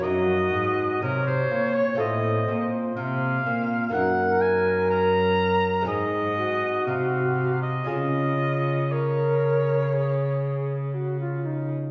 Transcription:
<<
  \new Staff \with { instrumentName = "Oboe" } { \time 4/4 \key f \phrygian \tempo 4 = 61 ees''4 bes'16 c''8 des''16 ees''8. r16 f''4 | \key des \major ges''8 aes''8 bes''4 ees''4 f''8. ees''16 | ees''4 des''2 r4 | }
  \new Staff \with { instrumentName = "Flute" } { \time 4/4 \key f \phrygian ges'4 des''4 c''4. r8 | \key des \major bes'2 aes'8 ges'4. | f'4 bes'4 aes'4 ges'16 f'16 ees'8 | }
  \new Staff \with { instrumentName = "Lute" } { \time 4/4 \key f \phrygian <bes ees' bes'>2 <c' f' a'>2 | \key des \major <bes ees' bes'>2 <aes c' ees' aes'>2 | <des' f' aes'>1 | }
  \new Staff \with { instrumentName = "Lute" } { \clef bass \time 4/4 \key f \phrygian ges,8 aes,8 c8 bes,8 a,8 bes,8 c8 bes,8 | \key des \major ges,2 aes,4 c4 | des1 | }
  \new Staff \with { instrumentName = "Cello" } { \clef bass \time 4/4 \key f \phrygian ges,8 aes,8 c8 bes,8 a,8 bes,8 c8 bes,8 | \key des \major ges,2 aes,4 c4 | des1 | }
>>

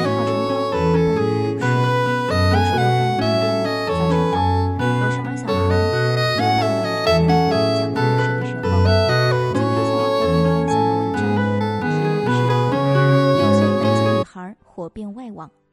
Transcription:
<<
  \new Staff \with { instrumentName = "Soprano saxophone" } { \time 7/8 \key a \lydian \tempo 4 = 133 cis''4. b'8 a'8 gis'8. r16 | b'4. dis''8 gis''8 fis''4 | e''4 dis''8 cis''8 b'8 a'8. r16 | b'4 r8 cis''8 dis''4 dis''8 |
fis''8 e''8 dis''8 e''8 fis''8 e''8. r16 | a'4 r8 b'8 e''8 dis''8 b'8 | cis''2~ cis''8 a'4 | gis'8 b'8 a'8 gis'4 b'8 b'8 |
cis''2~ cis''8 cis''4 | }
  \new Staff \with { instrumentName = "Harp" } { \time 7/8 \key a \lydian cis'8 a'8 cis'8 a'8 cis'8 gis'4 | b8 b'8 b8 a'8 b8 fis'4 | cis'8 a'8 cis'8 a'8 cis'8 gis''4 | b8 b'8 b8 a'8 b8 fis'4 |
cis'8 a'8 cis'8 a'8 cis'8 gis'4 | b8 b'8 b8 a'8 b8 fis'4 | cis'8 a'8 cis'8 a'8 cis'8 gis''4 | b8 b'4 b8 gis'8 b8 gis'8 |
cis'8 fis'4 cis'8 gis'8 cis'8 gis'8 | }
  \new Staff \with { instrumentName = "Cello" } { \clef bass \time 7/8 \key a \lydian a,8 r4 e,4 a,4 | b,8 r4 fis,4 b,4 | a,8 r4 e,4 fis,4 | b,8 r4 fis,4 b,4 |
a,8 r4 e,4 a,4 | b,8 r4 fis,4 b,4 | a,8 r4 e,4 a,4 | gis,4. dis4 b,4 |
cis4. gis,4 a,4 | }
>>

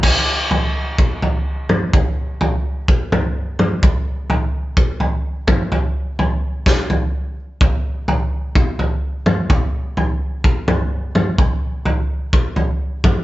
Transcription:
\new DrumStaff \with { instrumentName = "Drums" } \drummode { \time 4/4 \tempo 4 = 127 <cymc bd tomfh>4 tomfh4 bd8 tomfh8 r8 toml8 | <bd tomfh>4 tomfh4 bd8 <tomfh toml>8 r8 toml8 | <bd tomfh>4 tomfh4 bd8 tomfh8 r8 <bd toml>8 | tomfh4 tomfh4 <bd sn>8 tomfh8 r4 |
<bd tomfh>4 tomfh4 bd8 tomfh8 r8 toml8 | <bd tomfh>4 tomfh4 bd8 <tomfh toml>8 r8 toml8 | <bd tomfh>4 tomfh4 bd8 tomfh8 r8 <bd toml>8 | }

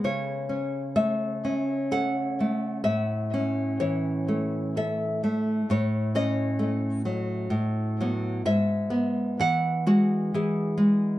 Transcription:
\new Staff \with { instrumentName = "Nylon-string guitar" } { \time 3/4 \key a \major \tempo 4 = 64 << { cis''4 e''4 fis''4 | e''4 cis''4 e''8 r8 | \key e \major cis''8 dis''2~ dis''8 | e''4 fis''8 fis'8 gis'4 | } \\ { cis8 cis'8 a8 cis'8 a'8 a8 | a,8 cis'8 e8 a8 a'8 a8 | a,8 cis'8 a8 fis8 a,8 <fis b>8 | gis,8 b8 e8 gis8 e8 gis8 | } >> }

